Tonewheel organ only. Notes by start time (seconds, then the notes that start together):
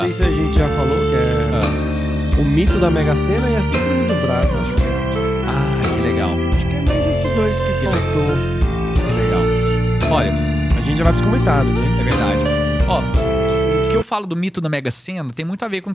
Already playing: F3 A3 C4 A4
0.57 E3 A3 D4 A4
0.64 F3
1.62 D#3 C4 F4 D5
1.69 F#4
2.67 D3 G3 A#3 F4
2.74 G4
4.79 E3 G3 C4 F#4
4.86 G4
6.87 F3 A3 C4 A4
7.91 D#3 A3 C4 F4
8.96 D3 F3 A#3 F4
11.03 D3 G3 A#3 G4
13.15 E3 G3 C4 G4